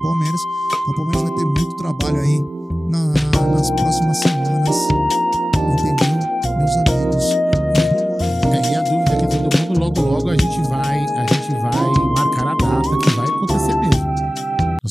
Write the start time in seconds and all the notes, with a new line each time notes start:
Already playing: F3 C4 E4 G4 C6
0.25 closed hi-hat
0.70 cross-stick, closed hi-hat
1.13 E3 C4 E4 G4, kick, cross-stick, closed hi-hat
1.20 F3
1.56 kick, closed hi-hat
2.00 D2 F3 C4 E4 A4, kick, closed hi-hat
2.25 D3
2.46 muted fingered electric bass stroke
2.70 E2
3.13 B1, snare
3.33 C2 F3 A#3 C4 D4 D#4 F4 A#4 G5, kick, closed hi-hat, maracas
3.58 maracas
3.78 closed hi-hat
4.02 maracas
4.22 finger snap, snare, closed hi-hat, maracas
4.45 maracas
4.66 F3 D4 D#4 G4 A#5, muted fingered electric bass stroke, closed hi-hat
4.88 D2, kick, maracas
5.10 closed hi-hat, maracas
5.33 muted fingered electric bass stroke, closed hi-hat, maracas
5.53 D#2 F3 D4 D#4 G4 A5, kick, closed hi-hat
5.78 closed hi-hat, maracas
5.98 G5, finger snap, snare, closed hi-hat, maracas
6.21 maracas
6.42 B1 F5, closed hi-hat, maracas
6.67 maracas
6.86 C2 F3 C4 D#4 A#4 D#5, kick, closed hi-hat, maracas
7.12 maracas
7.31 closed hi-hat
7.53 D2, kick, maracas
7.75 finger snap, snare, closed hi-hat, maracas
7.98 maracas
8.19 F2 F5, snare, open hi-hat
8.42 C3 F3 D4 D#4 A#4, kick, maracas
8.64 closed hi-hat, maracas
8.85 closed hi-hat, maracas
9.06 C2 F3 D4 D#4 A4, kick, closed hi-hat
9.31 snare, closed hi-hat, maracas
9.51 finger snap, muted fingered electric bass stroke, snare, closed hi-hat, maracas
9.75 D2, maracas
9.95 A#1 C#3 D#3 G#3 A#3 C4 C#4 D#4 G#4, closed hi-hat, maracas
10.20 maracas
10.39 G#5, kick, closed hi-hat, maracas
10.64 maracas
10.84 closed hi-hat
11.07 maracas
11.28 finger snap, snare, closed hi-hat, maracas
11.50 maracas
11.72 D#3 C4 C#4 E4 C6, muted fingered electric bass stroke, snare, closed hi-hat
11.80 F4
11.94 C2, kick, maracas
12.16 closed hi-hat, maracas
12.39 muted fingered electric bass stroke, maracas
12.59 C#2 D#3 C4 C#4 F#4 A#5, kick, closed hi-hat
12.68 G4
12.84 C#6, closed hi-hat, maracas
13.03 finger snap, closed hi-hat, maracas
13.07 snare
13.26 maracas
13.48 D2 C3 D3 G3 C4 E4 F4 G4 E5 A5, closed hi-hat, maracas
13.71 maracas
13.92 D2 G5, kick, closed hi-hat, maracas
14.17 maracas
14.36 closed hi-hat, maracas
14.59 E2, kick, maracas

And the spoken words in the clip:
Palmeiras. Então o Palmeiras vai ter muito trabalho aí na, nas próximas semanas. Entendeu? Meus amigos, E- boa noite. É, e a dúvida que todo mundo, logo logo a gente vai, a gente vai marcar a data que vai acontecer mesmo. Nós